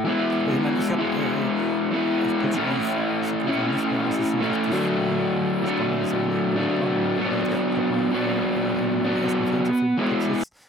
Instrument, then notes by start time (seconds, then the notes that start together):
overdriven electric guitar
0.05 E3 G#3 B3 E4
0.99 E3 G#3 B3 E4
1.91 E3 G#3 B3 E4
2.54 E3 A3 C#4 E4
3.47 E3 A3 C#4 E4
4.40 E3 A3 C#4 E4
4.71 D3 F#3 A3 D4
5.63 D3 F#3 A3 D4
6.56 D3 F#3 A3 D4
7.18 B2 F#3 B3 D4
8.12 B2 F#3 B3 D4
9.04 B2 F#3 B3 D4
9.97 E3 G#3 B3 E4